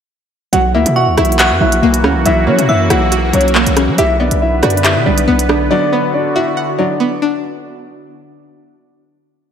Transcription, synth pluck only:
0.53 F#3
0.75 A#3
1.17 E4
1.39 F#4
1.61 F#3
1.83 A#3
2.04 C#4
2.26 F#3
2.47 A#3
2.90 E4
3.12 F#4
3.33 F#3
3.55 A#3
3.76 C#4
3.98 G4
4.20 B3
4.63 F#4
4.84 G4
5.06 G3
5.28 B3
5.49 D4
5.71 F#3
5.93 B3
6.36 F#4
6.57 F#5
6.79 F#3
7.00 B3
7.22 D4

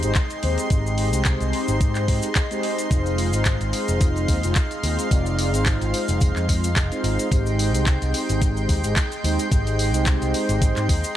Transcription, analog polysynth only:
0.03 G#3 C4 D#4 G4 C5
0.42 G#3 C4 D#4 G4 C5
0.70 G#3 C4 D#4 G4 D#5
1.12 G#3 C4 D#4 G4 C5
2.08 G#3 C4 D#4 G4 C5
2.50 G#3 C4 D#4 G4 C5
2.90 G#3 C4 D#4 F4 C5
3.33 G#3 C4 D#4 F4 C5
4.43 G#3 C4 D#4 F4 C5
4.83 G#3 C4 D#4 F4 C5
5.10 G#3 C4 D#4 F4 D5
5.52 G#3 C4 D#4 F4 C5
6.48 G#3 C4 D#4 F4 C5
6.91 G#3 C4 D#4 F4 C5
7.31 G#3 C4 D#4 G4 C5
7.73 G#3 C4 D#4 G4 C5
8.84 G#3 C4 D#4 G4 C5
9.23 G#3 C4 D#4 G4 C5
9.51 G#3 C4 D#4 G4 D#5
9.93 G#3 C4 D#4 G4 C5

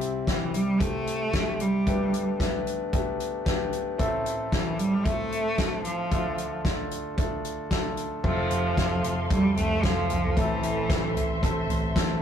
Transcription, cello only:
0.28 E3
0.54 G3
0.80 A3
1.61 G3
4.52 E3
4.78 G3
5.05 A3
5.84 F3
8.24 F3
9.30 G3
9.56 A3
9.83 F3
10.37 E3

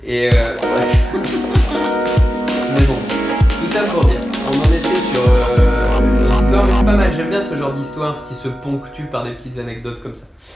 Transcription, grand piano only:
0.62 B3 D#4 F#4 A#4
0.82 B3 D#4 F#4 A#4
1.75 B3 D#4 F#4 A#4
3.10 C#4 E4 G#4 A#4
3.29 C#4 E4 G#4 A#4
4.84 C#4 E4 G#4 A#4
5.26 B3 D#4 F#4 A#4
5.57 B3 D#4 F#4 A#4

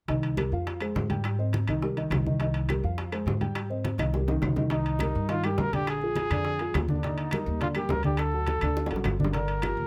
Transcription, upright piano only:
0.08 D#3 D#4 D#5
0.37 G3 G4 A#4
0.52 F3 F4 F5
0.81 G#3 G#4 C5
1.09 G3 G4 G5
1.39 C4 C5 D#5
1.68 D#3 D#4 D#5
1.83 G3 G4 A#4
1.97 D#3 D#4 D#5
2.26 D#3 D#4 D#5
2.41 D#3 D#4 D#5
2.69 G3 G4 A#4
2.84 F3 F4 F5
3.12 G#3 G#4 C5
3.41 G3 G4 G5
3.70 C4 C5 D#5
3.98 D#3 D#4 D#5
4.14 G3 G4 A#4
4.28 D#3 D#4 D#5
4.57 D#3 D#4 D#5
4.71 D#3 D#4 D#5
5.01 G3 G4 A#4
5.29 D#3 D#4 D#5
5.45 G3 G4 A#4
5.74 D3 D4 D5
6.03 F3 F4 G#4
6.31 D3 D4 D5
6.60 F3 F4 G#4
6.89 D3 D4 D5
7.04 D3 D4 D5
7.33 G3 G4 A#4
7.61 D3 D4 D5
7.76 G3 G4 A#4
8.04 D3 D4 D5
8.34 F#3 F#4 A4
8.63 D3 D4 D5
8.91 F#3 F#4 A4
9.19 D3 D4 D5
9.34 D3 D4 D5
9.62 F3 F4 G4

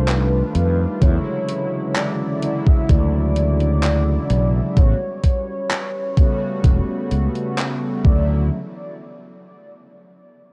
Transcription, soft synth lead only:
Already playing: C5
0.09 B4
1.02 C#5
1.96 D5
2.68 E5
2.90 D5
4.78 C#5
8.05 D5

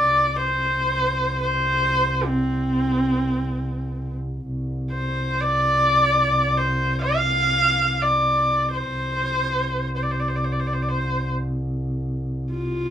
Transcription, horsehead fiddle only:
Already playing: D5
0.36 C5
1.41 C5
2.26 C4
4.91 C5
5.41 D5
6.57 C5
7.02 F5
8.02 D5
8.72 C5
9.96 C5
10.03 D5
10.11 C5
10.20 D5
10.28 C5
10.36 D5
10.44 C5
10.52 D5
10.60 C5
10.67 D5
10.73 C5
10.82 D5
10.89 C5
12.51 F4

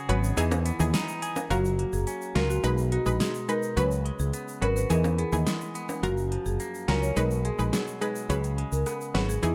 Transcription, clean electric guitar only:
Already playing: C#3 F#4 G#4
0.09 B3
0.37 E3
0.66 B3
0.94 D#4
1.22 G#4
1.51 F#3
1.79 A#3
2.07 C#4
2.35 F4
2.64 B2
2.92 D#4
3.20 G#3
3.49 D#4
3.77 C#3
4.05 G#3
4.34 B3
4.62 F#4
4.90 E3
5.18 B3
5.47 G#3
5.75 B3
6.03 F#2
6.32 F3
6.60 A#3
6.88 C#4
7.17 B2
7.45 G#3
7.73 F#3
8.02 G#3
8.30 C#3
8.58 G#3
8.86 B3
9.15 F#4
9.43 E3

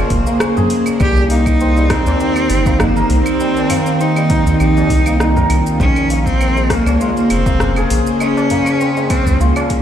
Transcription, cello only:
Already playing: A#3
1.01 G4
1.31 D#4
1.91 C4
2.81 A#3
3.21 C4
4.01 D#4
4.61 D#4
5.81 C#4
6.26 C4
6.70 A#3
7.01 G#3
7.16 A#3
7.30 C4
8.21 C#4
9.10 C4
9.40 A#3

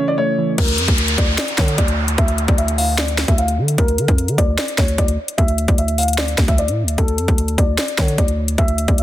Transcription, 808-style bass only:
0.58 D2
0.78 F2
0.88 D2
1.18 D2
1.58 D3
1.78 D2
2.18 D2
2.48 D2
3.28 D2
3.58 D3
3.78 D2
3.98 D3
4.08 F2
4.28 D3
4.38 D2
4.78 D2
4.98 D2
5.38 D2
5.68 D2
6.38 D2
6.68 A2
6.83 D2
6.98 D2
7.18 F2
7.28 D2
7.58 D2
7.98 D3
8.18 D2
8.58 D2
8.88 D2

